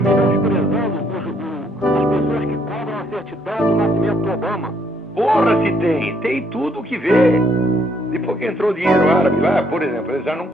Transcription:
0, 0, Header, 1, 5, 480
1, 0, Start_track
1, 0, Tempo, 884956
1, 27, Time_signature, 4, 2, 24, 8
1, 1947, Tempo, 874636
1, 5753, End_track
2, 0, Start_track
2, 0, Title_t, "Trumpet section"
2, 0, Program_c, 0, 61
2, 24, Note_on_c, 0, 74, 62
2, 206, Note_off_c, 0, 74, 0
2, 984, Note_on_c, 0, 74, 59
2, 1167, Note_off_c, 0, 74, 0
2, 1947, Note_on_c, 0, 74, 60
2, 2127, Note_off_c, 0, 74, 0
2, 2902, Note_on_c, 0, 74, 62
2, 3085, Note_off_c, 0, 74, 0
2, 3865, Note_on_c, 0, 71, 68
2, 4047, Note_off_c, 0, 71, 0
2, 4831, Note_on_c, 0, 71, 75
2, 5009, Note_off_c, 0, 71, 0
2, 5753, End_track
3, 0, Start_track
3, 0, Title_t, "French horn section"
3, 0, Program_c, 1, 60
3, 25, Note_on_c, 1, 67, 60
3, 207, Note_off_c, 1, 67, 0
3, 987, Note_on_c, 1, 67, 58
3, 1168, Note_off_c, 1, 67, 0
3, 1942, Note_on_c, 1, 64, 56
3, 2124, Note_off_c, 1, 64, 0
3, 2906, Note_on_c, 1, 64, 65
3, 3087, Note_off_c, 1, 64, 0
3, 3873, Note_on_c, 1, 63, 65
3, 4051, Note_off_c, 1, 63, 0
3, 4831, Note_on_c, 1, 63, 66
3, 5009, Note_off_c, 1, 63, 0
3, 5753, End_track
4, 0, Start_track
4, 0, Title_t, "Trombone section"
4, 0, Program_c, 2, 61
4, 29, Note_on_c, 2, 59, 55
4, 209, Note_off_c, 2, 59, 0
4, 989, Note_on_c, 2, 59, 72
4, 1169, Note_off_c, 2, 59, 0
4, 1946, Note_on_c, 2, 57, 59
4, 2126, Note_off_c, 2, 57, 0
4, 2912, Note_on_c, 2, 57, 71
4, 3090, Note_off_c, 2, 57, 0
4, 3870, Note_on_c, 2, 54, 61
4, 4050, Note_off_c, 2, 54, 0
4, 4833, Note_on_c, 2, 54, 84
4, 5010, Note_off_c, 2, 54, 0
4, 5753, End_track
5, 0, Start_track
5, 0, Title_t, "Tuba"
5, 0, Program_c, 3, 58
5, 28, Note_on_c, 3, 31, 73
5, 428, Note_off_c, 3, 31, 0
5, 987, Note_on_c, 3, 38, 69
5, 1389, Note_off_c, 3, 38, 0
5, 1946, Note_on_c, 3, 33, 76
5, 2347, Note_off_c, 3, 33, 0
5, 2908, Note_on_c, 3, 33, 61
5, 3308, Note_off_c, 3, 33, 0
5, 3871, Note_on_c, 3, 35, 88
5, 4271, Note_off_c, 3, 35, 0
5, 4831, Note_on_c, 3, 30, 82
5, 5227, Note_off_c, 3, 30, 0
5, 5753, End_track
0, 0, End_of_file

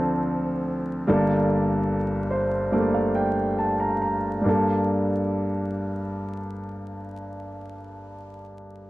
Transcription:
0, 0, Header, 1, 2, 480
1, 0, Start_track
1, 0, Key_signature, -2, "minor"
1, 0, Tempo, 811908
1, 640, Time_signature, 4, 2, 24, 8
1, 1612, Tempo, 862069
1, 5046, End_track
2, 0, Start_track
2, 0, Title_t, "Grand piano"
2, 0, Program_c, 0, 0
2, 0, Control_c, 0, 64, 127
2, 0, Note_on_c, 0, 38, 60
2, 0, Note_on_c, 0, 50, 59
2, 0, Note_on_c, 0, 53, 56
2, 0, Note_on_c, 0, 60, 53
2, 0, Note_on_c, 0, 62, 52
2, 0, Note_on_c, 0, 69, 63
2, 588, Note_off_c, 0, 53, 0
2, 590, Note_off_c, 0, 60, 0
2, 592, Note_off_c, 0, 62, 0
2, 594, Note_off_c, 0, 69, 0
2, 616, Note_off_c, 0, 50, 0
2, 617, Note_off_c, 0, 38, 0
2, 633, Note_on_c, 0, 55, 62
2, 637, Note_on_c, 0, 58, 59
2, 639, Note_on_c, 0, 43, 56
2, 640, Note_on_c, 0, 31, 57
2, 641, Note_on_c, 0, 62, 57
2, 646, Control_c, 0, 64, 0
2, 646, Note_on_c, 0, 69, 69
2, 746, Control_c, 0, 64, 127
2, 1363, Note_on_c, 0, 72, 46
2, 1558, Note_off_c, 0, 55, 0
2, 1560, Note_off_c, 0, 58, 0
2, 1562, Note_off_c, 0, 62, 0
2, 1565, Note_off_c, 0, 69, 0
2, 1594, Note_off_c, 0, 72, 0
2, 1606, Note_on_c, 0, 55, 55
2, 1610, Note_on_c, 0, 58, 49
2, 1613, Note_on_c, 0, 74, 44
2, 1614, Note_on_c, 0, 62, 48
2, 1617, Note_on_c, 0, 57, 58
2, 1722, Note_off_c, 0, 74, 0
2, 1731, Note_on_c, 0, 77, 40
2, 1841, Note_off_c, 0, 77, 0
2, 1848, Note_on_c, 0, 79, 47
2, 2072, Note_off_c, 0, 79, 0
2, 2090, Note_on_c, 0, 81, 41
2, 2202, Note_off_c, 0, 81, 0
2, 2209, Note_on_c, 0, 82, 42
2, 2322, Note_off_c, 0, 82, 0
2, 2331, Note_on_c, 0, 82, 39
2, 2521, Note_off_c, 0, 55, 0
2, 2523, Note_off_c, 0, 58, 0
2, 2525, Note_off_c, 0, 62, 0
2, 2526, Note_off_c, 0, 57, 0
2, 2549, Note_on_c, 0, 55, 48
2, 2550, Note_off_c, 0, 31, 0
2, 2550, Note_off_c, 0, 43, 0
2, 2556, Note_off_c, 0, 82, 0
2, 2564, Note_on_c, 0, 58, 47
2, 2571, Note_on_c, 0, 43, 49
2, 2578, Note_on_c, 0, 62, 50
2, 2580, Control_c, 0, 64, 0
2, 2591, Note_on_c, 0, 69, 53
2, 2686, Control_c, 0, 64, 127
2, 4364, Note_off_c, 0, 55, 0
2, 4379, Note_off_c, 0, 58, 0
2, 4386, Note_off_c, 0, 43, 0
2, 4392, Note_off_c, 0, 62, 0
2, 4406, Note_off_c, 0, 69, 0
2, 5046, End_track
0, 0, End_of_file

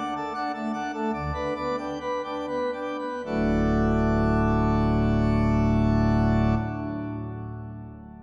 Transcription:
0, 0, Header, 1, 2, 480
1, 0, Start_track
1, 0, Key_signature, 2, "major"
1, 0, Tempo, 588235
1, 929, Time_signature, 3, 2, 24, 8
1, 929, Tempo, 647249
1, 1409, Tempo, 701754
1, 1889, Tempo, 791557
1, 5369, End_track
2, 0, Start_track
2, 0, Title_t, "Pipe organ"
2, 0, Program_c, 0, 19
2, 0, Note_on_c, 0, 62, 84
2, 0, Note_on_c, 0, 78, 115
2, 111, Note_off_c, 0, 62, 0
2, 113, Note_off_c, 0, 78, 0
2, 130, Note_on_c, 0, 69, 86
2, 267, Note_off_c, 0, 69, 0
2, 281, Note_on_c, 0, 78, 96
2, 283, Note_on_c, 0, 62, 87
2, 422, Note_off_c, 0, 78, 0
2, 423, Note_off_c, 0, 62, 0
2, 440, Note_on_c, 0, 57, 92
2, 440, Note_on_c, 0, 69, 98
2, 583, Note_off_c, 0, 57, 0
2, 583, Note_off_c, 0, 69, 0
2, 597, Note_on_c, 0, 62, 81
2, 600, Note_on_c, 0, 78, 88
2, 744, Note_off_c, 0, 62, 0
2, 746, Note_off_c, 0, 78, 0
2, 763, Note_on_c, 0, 69, 80
2, 764, Note_on_c, 0, 57, 76
2, 905, Note_off_c, 0, 69, 0
2, 906, Note_off_c, 0, 57, 0
2, 923, Note_on_c, 0, 38, 108
2, 925, Note_on_c, 0, 50, 101
2, 926, Note_on_c, 0, 74, 89
2, 1058, Note_off_c, 0, 38, 0
2, 1060, Note_off_c, 0, 50, 0
2, 1067, Note_off_c, 0, 74, 0
2, 1080, Note_on_c, 0, 62, 79
2, 1080, Note_on_c, 0, 71, 85
2, 1225, Note_off_c, 0, 62, 0
2, 1225, Note_off_c, 0, 71, 0
2, 1238, Note_on_c, 0, 74, 80
2, 1240, Note_on_c, 0, 59, 76
2, 1388, Note_off_c, 0, 74, 0
2, 1389, Note_off_c, 0, 59, 0
2, 1403, Note_on_c, 0, 62, 77
2, 1404, Note_on_c, 0, 79, 109
2, 1545, Note_off_c, 0, 62, 0
2, 1546, Note_off_c, 0, 79, 0
2, 1560, Note_on_c, 0, 71, 80
2, 1705, Note_off_c, 0, 71, 0
2, 1721, Note_on_c, 0, 62, 75
2, 1721, Note_on_c, 0, 79, 79
2, 1870, Note_off_c, 0, 62, 0
2, 1870, Note_off_c, 0, 79, 0
2, 1881, Note_on_c, 0, 71, 76
2, 1883, Note_on_c, 0, 59, 70
2, 2020, Note_off_c, 0, 71, 0
2, 2021, Note_off_c, 0, 59, 0
2, 2038, Note_on_c, 0, 62, 63
2, 2039, Note_on_c, 0, 79, 72
2, 2180, Note_off_c, 0, 62, 0
2, 2180, Note_off_c, 0, 79, 0
2, 2194, Note_on_c, 0, 59, 59
2, 2195, Note_on_c, 0, 71, 60
2, 2332, Note_off_c, 0, 59, 0
2, 2332, Note_off_c, 0, 71, 0
2, 2355, Note_on_c, 0, 38, 79
2, 2356, Note_on_c, 0, 26, 77
2, 2356, Note_on_c, 0, 54, 65
2, 2356, Note_on_c, 0, 57, 66
2, 2357, Note_on_c, 0, 45, 67
2, 2357, Note_on_c, 0, 66, 69
2, 2358, Note_on_c, 0, 62, 62
2, 4348, Note_off_c, 0, 26, 0
2, 4348, Note_off_c, 0, 38, 0
2, 4349, Note_off_c, 0, 45, 0
2, 4349, Note_off_c, 0, 54, 0
2, 4349, Note_off_c, 0, 57, 0
2, 4349, Note_off_c, 0, 66, 0
2, 4351, Note_off_c, 0, 62, 0
2, 5369, End_track
0, 0, End_of_file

